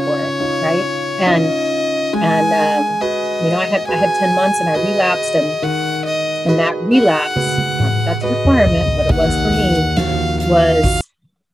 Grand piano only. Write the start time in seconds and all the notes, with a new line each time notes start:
Already playing: C#3 C#4 D#4 F4
0.40 C#4 D#4 F4
1.26 C#4 D#4 F4
2.13 G#3
3.01 F#4 G#4 B4
3.88 F#4 G#4 B4
4.75 F#4 G#4 B4
5.62 D#3
6.48 F#4 G#4 B4
7.36 F#4 G#4 B4
8.22 F#4 G#4 B4
9.09 D#3
9.96 D#4 F4 F#4
10.83 D#4 F4 F#4